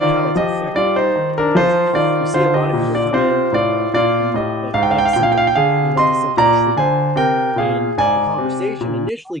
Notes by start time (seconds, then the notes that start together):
Already playing: D#3 D5
0.00 F4
0.36 F3 G4 D#5
0.74 G3 F4 D5
0.96 D#4 C5
1.16 D#3
1.38 D4 A#4
1.55 F3 F4 C5
1.93 D#3 F4 D5
2.34 D3 F4 C5
2.54 G4 D#5
2.73 A#2
2.95 F4 D5
3.13 C3 F4 C5
3.52 A2 F4 D5
3.94 A#2 F4 D5
4.34 A2 G4 D#5
4.74 G#2 F5
4.83 G5
4.91 F5
4.98 G5
5.05 F5
5.13 A#2 G5
5.23 F5
5.32 G5
5.38 F5
5.47 G5
5.55 D3 G#4 F5
5.96 C3 D#5 C6
6.37 A#2 D5 A#5
6.76 D3 C5 G#5
7.16 C3 A#4 G5
7.56 A#2 G#4 F5
7.98 G#2 D5 G#5
8.38 C3
8.81 A#2